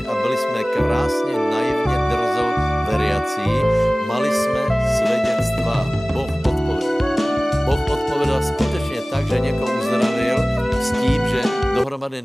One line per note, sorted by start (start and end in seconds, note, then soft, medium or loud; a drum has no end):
0.00 0.74 A3 medium
0.00 0.75 C4 medium
0.00 0.75 G4 medium
0.00 0.75 A4 medium
0.00 0.76 E5 medium
0.00 0.77 E6 medium
0.08 0.65 C5 medium
0.63 1.26 B4 medium
0.77 1.06 D2 medium
0.77 3.57 D4 medium
0.77 3.58 E4 medium
0.77 3.58 F#4 medium
0.77 3.59 D5 medium
0.77 0.86 D#5 medium
0.77 3.58 D6 medium
0.85 3.62 E5 medium
1.26 1.36 B4 medium
1.34 1.88 A4 medium
1.70 muted fingered electric bass stroke soft
1.85 2.12 C#2 medium
1.85 2.92 F#4 loud
2.41 muted fingered electric bass stroke soft
2.57 2.83 D2 medium
2.92 3.18 D2 medium
2.92 3.49 F#4 medium
3.46 3.58 G#1 medium
3.46 4.17 C5 loud
3.61 3.89 A1 medium
3.61 6.42 A3 medium
3.61 6.42 G4 soft
3.61 6.42 A4 medium
3.61 5.01 C5 medium
3.61 6.43 C5 medium
3.61 5.01 C6 medium
4.19 4.66 D5 medium
4.53 muted fingered electric bass stroke soft
4.68 4.95 B1 medium
4.68 6.07 E5 loud
5.03 6.43 E5 medium
5.03 6.43 E6 medium
5.03 snare soft
5.24 muted fingered electric bass stroke soft
5.24 snare soft
5.39 6.26 A1 medium
5.39 high tom medium
5.58 high tom medium
5.74 mid tom medium
5.94 mid tom medium
6.09 floor tom medium
6.29 floor tom medium
6.44 6.72 D2 medium
6.44 9.25 D4 medium
6.44 9.26 E4 medium
6.44 9.26 F#4 medium
6.44 9.27 E5 medium
6.44 8.55 F#5 medium
6.44 8.55 F#6 medium
6.44 kick loud
6.44 closed hi-hat medium
6.81 7.03 B4 medium
6.81 closed hi-hat medium
7.00 7.17 C#5 medium
7.00 kick medium
7.17 7.68 D5 medium
7.17 snare medium
7.17 closed hi-hat medium
7.37 muted fingered electric bass stroke soft
7.52 7.79 C#2 medium
7.52 closed hi-hat medium
7.72 8.91 A4 medium
7.72 kick medium
7.87 kick medium
7.87 closed hi-hat medium
8.07 muted fingered electric bass stroke soft
8.07 closed hi-hat soft
8.24 8.51 D2 medium
8.24 closed hi-hat medium
8.59 8.86 D2 medium
8.59 9.29 D5 medium
8.59 9.29 D6 medium
8.59 snare loud
8.59 closed hi-hat medium
8.94 open hi-hat medium
9.14 9.26 G#1 medium
9.29 9.57 A1 medium
9.29 11.74 A3 medium
9.29 11.75 C4 medium
9.29 11.74 G4 medium
9.29 11.75 B4 medium
9.29 10.69 E5 medium
9.29 10.69 E6 medium
9.29 closed hi-hat medium
9.66 9.82 C5 medium
9.66 closed hi-hat medium
9.81 9.87 C#5 medium
9.86 10.03 D5 medium
10.01 10.59 E5 medium
10.01 snare loud
10.01 closed hi-hat medium
10.21 muted fingered electric bass stroke soft
10.37 10.64 B1 medium
10.37 closed hi-hat medium
10.58 11.46 B4 medium
10.72 11.84 F#5 medium
10.72 11.84 F#6 medium
10.72 kick medium
10.72 closed hi-hat medium
10.92 muted fingered electric bass stroke soft
10.92 snare soft
11.08 11.34 A1 medium
11.08 kick medium
11.08 closed hi-hat medium
11.43 11.84 G4 medium
11.43 snare loud
11.43 closed hi-hat medium
11.63 kick medium
11.78 11.84 A3 soft
11.78 11.84 G4 soft
11.78 11.84 B4 soft
11.78 11.84 C5 soft
11.78 muted fingered electric bass stroke soft
11.78 open hi-hat medium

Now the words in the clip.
a byli jsme krásně, naivně, drzo veriací, mali jsme svědectva. Boh odpovedal. Boh odpovedal skutečně tak, že někoho uzdravil s tím, že dohromady